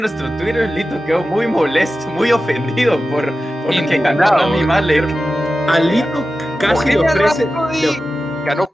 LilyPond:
<<
  \new Staff \with { instrumentName = "Pipe organ" } { \time 3/4 \key ees \major \tempo 4 = 84 << { r2. | r2. | g'4 c''4 bes'4 | f'2. | } \\ { <ees' g'>2.~ | <ees' g'>2. | <bes ees'>2. | bes2. | } >> }
  \new Staff \with { instrumentName = "Pipe organ" } { \clef bass \time 3/4 \key ees \major <ees, ees>4 d4 c4 | bes,4 c4 d4 | <ees, ees>4 d4 c4 | <d, d>4 c4 d4 | }
>>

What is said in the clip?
nuestro Twitter Lito quedó muy molesto, muy ofendido por, que ganó a mi Malek. Alito casi le ofrece. ganó